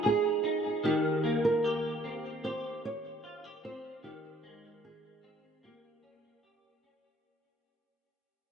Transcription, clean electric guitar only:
Already playing: F3 C4 D#4
0.03 G#4
0.44 D#4
0.84 D#3
1.24 A#3
1.64 G4
2.04 C4
2.44 G4
3.24 F4
3.44 G4
3.64 C4
4.03 D#3
4.43 G#3
5.23 C4
5.63 A#3
6.03 C#4
6.43 G4
6.83 C#4

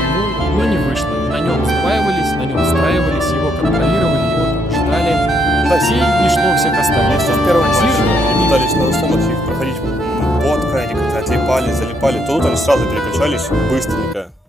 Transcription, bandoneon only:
0.40 F5
0.58 C#5
0.95 D5
1.30 E5
1.48 F5
1.68 G5
2.57 E5
2.75 C#5
3.11 D5
3.19 D5
3.64 E5
3.73 F5
3.82 E5
4.74 A5
4.91 F5
5.28 G5
5.65 A5
5.83 A#5
6.01 F5
6.36 G5
6.73 A5
6.91 G5
7.10 D5
7.18 E5
7.27 D5
8.93 F5
9.03 E5
9.11 C5
9.49 B4
9.85 A4
9.91 B4
9.99 A4
10.21 A4
10.39 D5
10.76 F5
10.94 G#4
11.21 A4
11.30 F5
11.57 E5
11.67 D5
11.94 D5
12.03 F5
12.40 E5
12.69 C5
12.96 B4
13.33 E5
13.43 D5
13.53 C5
13.89 B4

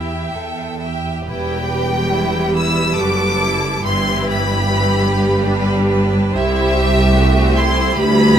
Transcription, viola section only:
Already playing: E4
1.26 G3 E4
1.71 G4
2.98 F#4
3.42 E4
3.83 E3 E4
4.66 E3 G4
5.08 G3
5.48 D4
6.32 G3 E4
6.73 G4
7.14 A3 F#4
7.54 E4
7.95 G3 G4

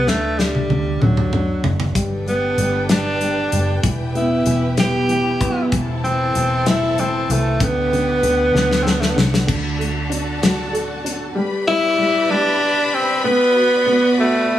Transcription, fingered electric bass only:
0.06 D2
0.69 D2
1.01 D2
1.63 F#1
1.95 G1
2.57 G1
3.52 F#1
3.83 E1
4.46 E1
5.40 F#1
5.72 E1
6.35 E1
7.29 C2
7.60 D2
8.23 D2
8.53 D2
9.16 C2
9.48 D2

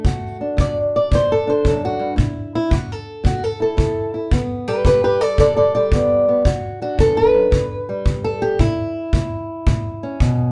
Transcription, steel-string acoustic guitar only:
Already playing: A3
0.06 D2 F#4
0.41 D4
0.57 D2 D5
0.96 D5
1.11 D2 C5
1.32 A4
1.47 D4 C5
1.64 F#2 A4
1.85 F#4
1.99 G2
2.16 A2 E4
2.55 E4
2.71 A2 F#4
2.92 A4
3.24 A2 F#4
3.44 A4
3.60 E4 A4
3.77 A2 E4
4.14 E4
4.31 D2 B3
4.68 G3 G4 B4
4.86 D2 G4 B4
5.04 G4 B4
5.21 A4 D5
5.38 D2 A4 D5
5.57 A4 D5
5.75 G3 D5
5.92 D2 B3
6.28 B3
6.45 D2 F#4
6.82 D4 F#4
6.98 E2 A4
7.17 B4
7.34 F#2
7.51 G2
7.89 G3
8.05 G2
8.24 A4
8.42 G4
8.60 A2 E4
9.13 A2
9.67 A2
10.03 C#4
10.21 B2

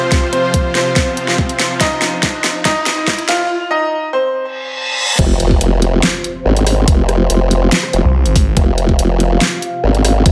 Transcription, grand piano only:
Already playing: C4 C5
0.33 C4 C5
0.75 C4 C5
1.81 D#4 D#5
2.65 D#4 D#5
3.28 F4 F5
3.71 D#4 D#5
4.13 C4 C5

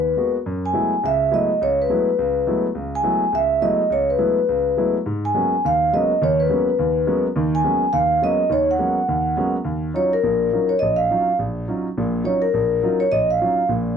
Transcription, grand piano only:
Already playing: D#2
0.17 G#3 A#3 B3 F#4
0.46 F#2
0.73 F#3 G#3 A3 B3 E4
1.03 C#2 C#3
1.31 F#3 G#3 A3 B3 E4
1.61 C#2
1.89 F#3 G#3 A3 B3 E4
2.19 C#2
2.47 F#3 G#3 A3 B3 E4
2.75 C#2
3.03 F#3 G#3 A3 B3 E4
3.32 C#2
3.61 F#3 G#3 A3 B3 E4
3.90 C#2
4.18 F#3 G#3 A3 B3 E4
4.49 C#2
4.77 F#3 G#3 A3 B3 E4
5.06 G#2
5.34 F#3 G#3 A#3 B3 C#4
5.65 D#2
5.93 F#3 G#3 A#3 B3 C#4
6.21 D#2 D#3
6.49 F#3 G#3 A#3 B3 C#4
6.79 D#2
7.07 F#3 G#3 A#3 B3 C#4
7.36 D#2 D#3
7.64 F#3 G#3 A#3 B3 C#4
7.93 D#2
8.22 F#3 G#3 A#3 B3 C#4
8.50 D#2 D#3
8.79 F#3 G#3 A#3 B3 C#4
9.08 D#2
9.37 F#3 G#3 A#3 B3 C#4
9.64 D#2
9.94 F#3 C#4 D#4 F4
10.24 A#1 A#2
10.53 F#3 C#4 D#4 F4
10.82 A#1
11.10 F#3 C#4 D#4 F4
11.39 A#1
11.68 F#3 C#4 D#4 F4
11.98 A#1 A#2
12.24 F#3 C#4 D#4 F4
12.54 A#1
12.82 F#3 C#4 D#4 F4
13.12 A#1
13.41 F#3 C#4 D#4 F4
13.69 A#1 A#2

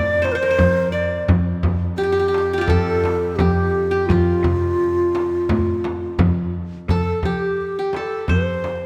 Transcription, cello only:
Already playing: A2
0.59 F2
1.29 F2
1.65 F3
2.70 F2
3.39 F2
4.09 F2
4.43 C3
5.49 A2
6.19 F2
6.89 F2
7.24 F3
8.29 F2

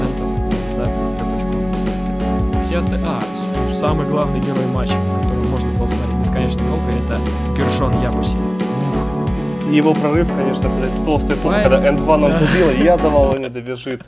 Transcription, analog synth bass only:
Already playing: F#1
1.19 F#1
2.20 B1
2.53 C#2
2.87 B1
3.55 B1
4.23 G#1
4.90 F#2
5.23 D2
6.58 D2
7.59 F#2
7.93 B1
8.27 A1
8.94 A1
10.15 B1
10.63 F#1
11.98 F#1
12.99 B1

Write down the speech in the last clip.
реализации с трехочковой дистанции. Все оста... А, самый главный герой матча, на которого можно было смотреть бесконечно долго, это Гершон Ябусели. Ух, его прорыв, конечно, с этой толстой Пай- когда N2 он Да. забил, и я давал, он не добежит.